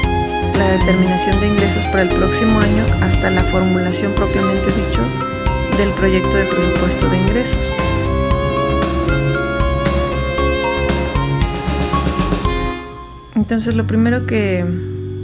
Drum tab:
CC |----------------|----------------|x---------------|----------------|
HH |x-x-x-x-x-x-x-x-|x-x-x-x-x-x-----|--x-x-x-x-x-x-x-|x-x-x-x-x-x-x-x-|
CP |----x-------x---|----x-----------|----------------|----x-------x---|
SD |----o-------o---|----o-----------|----o-------o---|----o-------o---|
BD |o-----o---o-----|------o-o-o-----|o-----o---o-----|------o-o-o-----|

CC |----------------|----------------|x---------------|
HH |x-x-x-x-x-x-x-x-|x-x-x-x---------|----------------|
CP |----x-------x---|----x-----------|----------------|
SD |----o-------o---|----o---oooooooo|----------------|
BD |o-----o---o-----|------o-o-------|o---------------|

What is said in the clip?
la determinación de ingresos para el próximo año hasta la formulación propiamente dicho del proyecto de presupuesto de ingresos. Entonces lo primero que